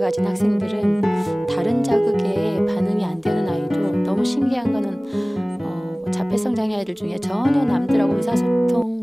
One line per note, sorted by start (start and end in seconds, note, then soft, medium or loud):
0.00 1.00 B4 medium
0.17 0.38 F#3 soft
0.40 0.60 G#3 soft
0.61 0.82 A3 medium
0.83 1.03 G#3 medium
1.03 1.25 F#3 medium
1.03 1.88 A4 medium
1.26 1.47 E3 medium
1.48 1.69 D3 soft
1.70 1.91 C#3 medium
1.91 2.13 E3 soft
1.91 3.21 G#4 medium
2.14 2.35 F#3 soft
2.35 2.57 E3 medium
2.57 2.79 G#3 soft
2.80 3.13 F#3 soft
3.25 3.48 E3 medium
3.25 3.69 F#4 medium
3.48 3.70 D3 soft
3.70 3.93 E3 medium
3.70 4.15 D4 medium
3.93 4.16 F#3 soft
4.17 4.40 G#3 soft
4.17 4.40 B3 soft
4.41 4.64 B3 soft
4.65 4.99 A3 soft
4.65 6.96 C#4 medium
5.13 5.35 G#3 soft
5.36 5.58 F#3 soft
5.59 5.93 E3 soft
6.06 6.29 F#3 soft
6.30 6.52 G#3 soft
6.53 6.87 A3 soft
7.00 7.22 G#3 soft
7.23 7.44 F#3 soft
7.45 7.77 D3 soft
7.45 7.67 D4 medium
7.68 7.88 B3 medium
7.89 8.20 E3 soft
7.89 8.11 C#4 medium
8.11 8.31 A3 medium
8.31 8.82 F#3 soft
8.31 8.82 B3 medium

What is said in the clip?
가진 학생들은 다른 자극에 반응이 안 되는 아이도 너무 신기한 거는 어, 뭐 자폐성 장애 아이들 중에 전혀 남들하고 의사소통,